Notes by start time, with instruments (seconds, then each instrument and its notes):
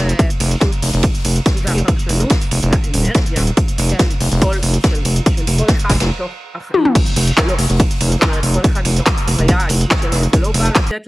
0.00 analog synth bass F1
0.09 closed hi-hat
0.19 kick, closed hi-hat, ride
0.30 closed hi-hat
0.40 analog synth bass F1, open hi-hat, ride
0.51 closed hi-hat
0.60 kick, snare, closed hi-hat, ride
0.72 closed hi-hat
0.82 analog synth bass F1, open hi-hat
0.94 analog synth bass F1, closed hi-hat
1.03 kick, closed hi-hat, ride
1.15 closed hi-hat
1.25 analog synth bass F1, open hi-hat, ride
1.36 closed hi-hat
1.46 kick, snare, closed hi-hat, ride
1.57 closed hi-hat
1.67 analog synth bass F1, open hi-hat, ride
1.78 closed hi-hat
1.88 kick, closed hi-hat, ride
1.99 closed hi-hat
2.09 analog synth bass F1, open hi-hat, ride
2.20 closed hi-hat
2.30 kick, snare, closed hi-hat, ride
2.41 closed hi-hat, ride
2.51 analog synth bass F1, open hi-hat, ride
2.63 analog synth bass F1, closed hi-hat, ride
2.73 kick, closed hi-hat, ride
2.84 closed hi-hat
2.93 analog synth bass D#1, open hi-hat, ride
3.05 closed hi-hat
3.14 kick, snare, closed hi-hat, ride
3.26 closed hi-hat
3.36 analog synth bass D#1, snare, open hi-hat, ride
3.47 closed hi-hat
3.57 kick, closed hi-hat, ride
3.68 closed hi-hat
3.78 analog synth bass F1, open hi-hat, ride
3.89 closed hi-hat
3.99 kick, snare, closed hi-hat, ride
4.11 closed hi-hat
4.20 analog synth bass F1, open hi-hat
4.32 analog synth bass F1, closed hi-hat
4.41 kick, closed hi-hat, ride
4.53 closed hi-hat
4.63 analog synth bass F1, open hi-hat, ride
4.74 closed hi-hat
4.84 kick, snare, closed hi-hat, ride
4.95 closed hi-hat
5.05 analog synth bass F1, open hi-hat, ride
5.16 closed hi-hat
5.26 kick, closed hi-hat, ride
5.37 closed hi-hat
5.47 analog synth bass F1, open hi-hat, ride
5.58 closed hi-hat
5.68 kick, snare, closed hi-hat, ride
5.79 closed hi-hat, ride
5.89 analog synth bass F1, kick, snare, open hi-hat, ride
6.00 analog synth bass F1, snare, closed hi-hat, ride
6.74 high tom
6.85 mid tom
6.95 kick, closed hi-hat, crash, ride
7.06 closed hi-hat
7.16 analog synth bass F1, open hi-hat, ride
7.27 closed hi-hat
7.37 kick, snare, clap, closed hi-hat, ride
7.49 closed hi-hat
7.59 analog synth bass F1, open hi-hat
7.70 analog synth bass F1, closed hi-hat
7.80 kick, closed hi-hat, ride
7.91 closed hi-hat
8.00 analog synth bass F1, open hi-hat, ride
8.12 closed hi-hat
8.22 kick, snare, clap, closed hi-hat, ride
8.33 closed hi-hat
8.43 analog synth bass F1, open hi-hat, ride
8.54 closed hi-hat
8.64 kick, closed hi-hat, ride
8.75 closed hi-hat
8.85 analog synth bass F1, open hi-hat, ride
8.96 closed hi-hat
9.06 kick, snare, clap, closed hi-hat, ride
9.18 closed hi-hat, ride
9.28 analog synth bass F1, open hi-hat, ride
9.38 analog synth bass F1, closed hi-hat, ride
9.48 kick, closed hi-hat, ride
9.60 closed hi-hat
9.69 analog synth bass F1, open hi-hat, ride
9.81 closed hi-hat
9.91 kick, snare, clap, closed hi-hat, ride
10.02 closed hi-hat
10.12 analog synth bass F1, snare, open hi-hat, ride
10.23 closed hi-hat
10.33 kick, closed hi-hat, ride
10.44 closed hi-hat
10.54 analog synth bass F1, open hi-hat, ride
10.65 closed hi-hat
10.75 kick, snare, clap, closed hi-hat, ride
10.87 closed hi-hat